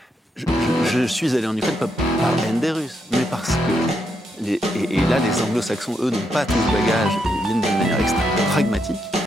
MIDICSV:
0, 0, Header, 1, 4, 480
1, 0, Start_track
1, 0, Key_signature, 1, "minor"
1, 0, Tempo, 374766
1, 633, Time_signature, 4, 2, 24, 8
1, 11854, End_track
2, 0, Start_track
2, 0, Title_t, "Electric slide guitar"
2, 0, Program_c, 0, 29
2, 8565, Note_on_c, 0, 81, 107
2, 9025, Note_off_c, 0, 81, 0
2, 9037, Note_on_c, 0, 83, 86
2, 9268, Note_off_c, 0, 83, 0
2, 9296, Note_on_c, 0, 82, 87
2, 9517, Note_off_c, 0, 82, 0
2, 9541, Note_on_c, 0, 81, 77
2, 9760, Note_off_c, 0, 81, 0
2, 9815, Note_on_c, 0, 79, 82
2, 10017, Note_off_c, 0, 79, 0
2, 10055, Note_on_c, 0, 76, 79
2, 10257, Note_off_c, 0, 76, 0
2, 10287, Note_on_c, 0, 79, 79
2, 10493, Note_off_c, 0, 79, 0
2, 10517, Note_on_c, 0, 76, 88
2, 10720, Note_off_c, 0, 76, 0
2, 10736, Note_on_c, 0, 76, 90
2, 11854, Note_off_c, 0, 76, 0
2, 11854, End_track
3, 0, Start_track
3, 0, Title_t, "Distorted electric guitar"
3, 0, Program_c, 1, 30
3, 600, Note_on_c, 1, 40, 86
3, 615, Note_on_c, 1, 47, 90
3, 627, Note_on_c, 1, 52, 99
3, 808, Note_off_c, 1, 40, 0
3, 816, Note_off_c, 1, 47, 0
3, 822, Note_off_c, 1, 52, 0
3, 843, Note_on_c, 1, 40, 100
3, 858, Note_on_c, 1, 47, 105
3, 869, Note_on_c, 1, 52, 101
3, 1050, Note_off_c, 1, 40, 0
3, 1057, Note_off_c, 1, 47, 0
3, 1063, Note_off_c, 1, 52, 0
3, 2541, Note_on_c, 1, 40, 96
3, 2551, Note_on_c, 1, 47, 96
3, 2560, Note_on_c, 1, 52, 92
3, 2740, Note_off_c, 1, 40, 0
3, 2744, Note_off_c, 1, 47, 0
3, 2749, Note_off_c, 1, 52, 0
3, 2788, Note_on_c, 1, 40, 102
3, 2795, Note_on_c, 1, 47, 114
3, 2810, Note_on_c, 1, 52, 95
3, 2983, Note_off_c, 1, 40, 0
3, 2987, Note_off_c, 1, 47, 0
3, 2994, Note_off_c, 1, 52, 0
3, 4458, Note_on_c, 1, 40, 89
3, 4465, Note_on_c, 1, 47, 93
3, 4479, Note_on_c, 1, 52, 100
3, 4658, Note_off_c, 1, 40, 0
3, 4662, Note_off_c, 1, 47, 0
3, 4668, Note_off_c, 1, 52, 0
3, 4703, Note_on_c, 1, 40, 88
3, 4713, Note_on_c, 1, 47, 103
3, 4719, Note_on_c, 1, 52, 109
3, 4900, Note_off_c, 1, 40, 0
3, 4905, Note_off_c, 1, 47, 0
3, 4909, Note_off_c, 1, 52, 0
3, 6352, Note_on_c, 1, 40, 90
3, 6374, Note_on_c, 1, 47, 77
3, 6381, Note_on_c, 1, 52, 100
3, 6565, Note_off_c, 1, 40, 0
3, 6576, Note_off_c, 1, 47, 0
3, 6579, Note_off_c, 1, 52, 0
3, 6609, Note_on_c, 1, 40, 91
3, 6625, Note_on_c, 1, 47, 102
3, 6628, Note_on_c, 1, 52, 95
3, 6814, Note_off_c, 1, 40, 0
3, 6822, Note_off_c, 1, 47, 0
3, 6823, Note_off_c, 1, 52, 0
3, 8305, Note_on_c, 1, 40, 101
3, 8320, Note_on_c, 1, 47, 92
3, 8325, Note_on_c, 1, 52, 98
3, 8532, Note_off_c, 1, 47, 0
3, 8542, Note_off_c, 1, 40, 0
3, 8547, Note_on_c, 1, 47, 94
3, 8552, Note_off_c, 1, 52, 0
3, 8562, Note_on_c, 1, 54, 85
3, 8567, Note_on_c, 1, 59, 110
3, 8783, Note_off_c, 1, 47, 0
3, 8790, Note_off_c, 1, 54, 0
3, 8792, Note_on_c, 1, 43, 84
3, 8793, Note_off_c, 1, 59, 0
3, 8799, Note_on_c, 1, 50, 98
3, 8819, Note_on_c, 1, 55, 101
3, 9025, Note_off_c, 1, 43, 0
3, 9029, Note_off_c, 1, 50, 0
3, 9039, Note_off_c, 1, 55, 0
3, 9993, Note_on_c, 1, 40, 70
3, 9999, Note_on_c, 1, 47, 71
3, 10185, Note_off_c, 1, 40, 0
3, 10187, Note_off_c, 1, 47, 0
3, 10224, Note_on_c, 1, 40, 96
3, 10243, Note_on_c, 1, 47, 104
3, 10244, Note_on_c, 1, 52, 110
3, 10430, Note_off_c, 1, 47, 0
3, 10445, Note_on_c, 1, 47, 94
3, 10461, Note_off_c, 1, 40, 0
3, 10463, Note_off_c, 1, 52, 0
3, 10468, Note_on_c, 1, 54, 104
3, 10470, Note_on_c, 1, 59, 112
3, 10691, Note_off_c, 1, 47, 0
3, 10691, Note_on_c, 1, 43, 95
3, 10703, Note_off_c, 1, 54, 0
3, 10703, Note_off_c, 1, 59, 0
3, 10714, Note_on_c, 1, 50, 90
3, 10722, Note_on_c, 1, 55, 102
3, 10934, Note_off_c, 1, 43, 0
3, 10946, Note_off_c, 1, 50, 0
3, 10950, Note_off_c, 1, 55, 0
3, 11854, End_track
4, 0, Start_track
4, 0, Title_t, "Drums"
4, 611, Note_on_c, 9, 46, 60
4, 619, Note_on_c, 9, 36, 104
4, 739, Note_off_c, 9, 46, 0
4, 747, Note_off_c, 9, 36, 0
4, 851, Note_on_c, 9, 46, 60
4, 979, Note_off_c, 9, 46, 0
4, 1089, Note_on_c, 9, 46, 65
4, 1103, Note_on_c, 9, 38, 97
4, 1217, Note_off_c, 9, 46, 0
4, 1231, Note_off_c, 9, 38, 0
4, 1323, Note_on_c, 9, 46, 52
4, 1451, Note_off_c, 9, 46, 0
4, 1570, Note_on_c, 9, 46, 71
4, 1698, Note_off_c, 9, 46, 0
4, 1808, Note_on_c, 9, 46, 53
4, 1936, Note_off_c, 9, 46, 0
4, 2064, Note_on_c, 9, 46, 78
4, 2078, Note_on_c, 9, 38, 111
4, 2192, Note_off_c, 9, 46, 0
4, 2206, Note_off_c, 9, 38, 0
4, 2317, Note_on_c, 9, 46, 54
4, 2445, Note_off_c, 9, 46, 0
4, 2541, Note_on_c, 9, 46, 76
4, 2553, Note_on_c, 9, 36, 99
4, 2669, Note_off_c, 9, 46, 0
4, 2681, Note_off_c, 9, 36, 0
4, 2789, Note_on_c, 9, 46, 65
4, 2917, Note_off_c, 9, 46, 0
4, 2918, Note_on_c, 9, 38, 32
4, 3033, Note_on_c, 9, 46, 72
4, 3046, Note_off_c, 9, 38, 0
4, 3047, Note_on_c, 9, 38, 118
4, 3161, Note_off_c, 9, 46, 0
4, 3175, Note_off_c, 9, 38, 0
4, 3266, Note_on_c, 9, 46, 50
4, 3394, Note_off_c, 9, 46, 0
4, 3519, Note_on_c, 9, 46, 78
4, 3647, Note_off_c, 9, 46, 0
4, 3763, Note_on_c, 9, 46, 52
4, 3891, Note_off_c, 9, 46, 0
4, 3997, Note_on_c, 9, 46, 85
4, 4011, Note_on_c, 9, 38, 123
4, 4125, Note_off_c, 9, 46, 0
4, 4139, Note_off_c, 9, 38, 0
4, 4253, Note_on_c, 9, 46, 55
4, 4381, Note_off_c, 9, 46, 0
4, 4483, Note_on_c, 9, 46, 62
4, 4484, Note_on_c, 9, 36, 109
4, 4611, Note_off_c, 9, 46, 0
4, 4612, Note_off_c, 9, 36, 0
4, 4731, Note_on_c, 9, 46, 58
4, 4859, Note_off_c, 9, 46, 0
4, 4866, Note_on_c, 9, 38, 35
4, 4963, Note_on_c, 9, 46, 66
4, 4977, Note_off_c, 9, 38, 0
4, 4977, Note_on_c, 9, 38, 105
4, 5091, Note_off_c, 9, 46, 0
4, 5105, Note_off_c, 9, 38, 0
4, 5204, Note_on_c, 9, 46, 49
4, 5332, Note_off_c, 9, 46, 0
4, 5439, Note_on_c, 9, 46, 68
4, 5567, Note_off_c, 9, 46, 0
4, 5680, Note_on_c, 9, 46, 50
4, 5808, Note_off_c, 9, 46, 0
4, 5912, Note_on_c, 9, 46, 77
4, 5926, Note_on_c, 9, 38, 115
4, 6040, Note_off_c, 9, 46, 0
4, 6054, Note_off_c, 9, 38, 0
4, 6152, Note_on_c, 9, 46, 55
4, 6280, Note_off_c, 9, 46, 0
4, 6378, Note_on_c, 9, 46, 70
4, 6386, Note_on_c, 9, 36, 95
4, 6506, Note_off_c, 9, 46, 0
4, 6514, Note_off_c, 9, 36, 0
4, 6635, Note_on_c, 9, 46, 61
4, 6764, Note_off_c, 9, 46, 0
4, 6862, Note_on_c, 9, 46, 73
4, 6876, Note_on_c, 9, 38, 104
4, 6990, Note_off_c, 9, 46, 0
4, 7004, Note_off_c, 9, 38, 0
4, 7102, Note_on_c, 9, 46, 58
4, 7230, Note_off_c, 9, 46, 0
4, 7240, Note_on_c, 9, 38, 34
4, 7338, Note_on_c, 9, 46, 69
4, 7368, Note_off_c, 9, 38, 0
4, 7466, Note_off_c, 9, 46, 0
4, 7579, Note_on_c, 9, 46, 53
4, 7707, Note_off_c, 9, 46, 0
4, 7836, Note_on_c, 9, 38, 67
4, 7964, Note_off_c, 9, 38, 0
4, 8075, Note_on_c, 9, 38, 73
4, 8203, Note_off_c, 9, 38, 0
4, 8304, Note_on_c, 9, 49, 113
4, 8312, Note_on_c, 9, 36, 109
4, 8432, Note_off_c, 9, 49, 0
4, 8440, Note_off_c, 9, 36, 0
4, 8559, Note_on_c, 9, 36, 122
4, 8566, Note_on_c, 9, 46, 63
4, 8687, Note_off_c, 9, 36, 0
4, 8694, Note_off_c, 9, 46, 0
4, 8698, Note_on_c, 9, 38, 35
4, 8797, Note_on_c, 9, 46, 72
4, 8811, Note_off_c, 9, 38, 0
4, 8811, Note_on_c, 9, 38, 109
4, 8925, Note_off_c, 9, 46, 0
4, 8939, Note_off_c, 9, 38, 0
4, 9039, Note_on_c, 9, 46, 58
4, 9167, Note_off_c, 9, 46, 0
4, 9281, Note_on_c, 9, 36, 99
4, 9281, Note_on_c, 9, 46, 73
4, 9409, Note_off_c, 9, 36, 0
4, 9409, Note_off_c, 9, 46, 0
4, 9526, Note_on_c, 9, 46, 51
4, 9654, Note_off_c, 9, 46, 0
4, 9761, Note_on_c, 9, 46, 82
4, 9775, Note_on_c, 9, 38, 123
4, 9889, Note_off_c, 9, 46, 0
4, 9903, Note_off_c, 9, 38, 0
4, 10008, Note_on_c, 9, 46, 60
4, 10129, Note_on_c, 9, 38, 31
4, 10136, Note_off_c, 9, 46, 0
4, 10241, Note_on_c, 9, 36, 94
4, 10243, Note_on_c, 9, 46, 78
4, 10257, Note_off_c, 9, 38, 0
4, 10369, Note_off_c, 9, 36, 0
4, 10371, Note_off_c, 9, 46, 0
4, 10472, Note_on_c, 9, 46, 72
4, 10480, Note_on_c, 9, 36, 113
4, 10600, Note_off_c, 9, 46, 0
4, 10608, Note_off_c, 9, 36, 0
4, 10709, Note_on_c, 9, 46, 87
4, 10723, Note_on_c, 9, 38, 117
4, 10837, Note_off_c, 9, 46, 0
4, 10852, Note_off_c, 9, 38, 0
4, 10957, Note_on_c, 9, 46, 61
4, 11085, Note_off_c, 9, 46, 0
4, 11196, Note_on_c, 9, 46, 75
4, 11201, Note_on_c, 9, 36, 102
4, 11324, Note_off_c, 9, 46, 0
4, 11329, Note_off_c, 9, 36, 0
4, 11452, Note_on_c, 9, 46, 59
4, 11580, Note_off_c, 9, 46, 0
4, 11687, Note_on_c, 9, 46, 86
4, 11701, Note_on_c, 9, 38, 119
4, 11815, Note_off_c, 9, 46, 0
4, 11829, Note_off_c, 9, 38, 0
4, 11854, End_track
0, 0, End_of_file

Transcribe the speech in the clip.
Je, suis allé en Ukraine pas par haine des Russes, mais parce que et là, les anglo-saxons, eux, n'ont pas tout ce bagage et viennent d'une manière extrêmement pragmatique